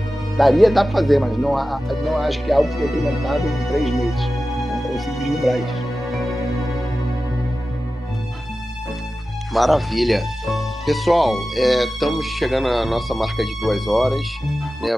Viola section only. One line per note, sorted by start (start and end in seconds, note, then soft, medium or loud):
0.00 1.76 B3 soft
0.00 1.76 D#4 soft
1.80 4.91 B3 soft
1.80 4.92 D4 soft
4.96 8.06 B3 soft
4.96 8.05 D4 soft
8.88 9.48 E3 soft
8.88 9.48 C#4 soft
10.46 11.06 E3 soft
10.46 11.06 C#4 soft
12.04 12.64 E3 soft
12.04 12.64 C#4 soft
13.64 14.23 E3 soft
13.64 14.23 C#4 soft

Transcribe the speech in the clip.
Daria, dá para fazer, mas não, não acho que algo implementado em três meses. Não consigo vislumbrar isso. Maravilha. Pessoal, é, estamos chegando à nossa marca de duas horas. Né?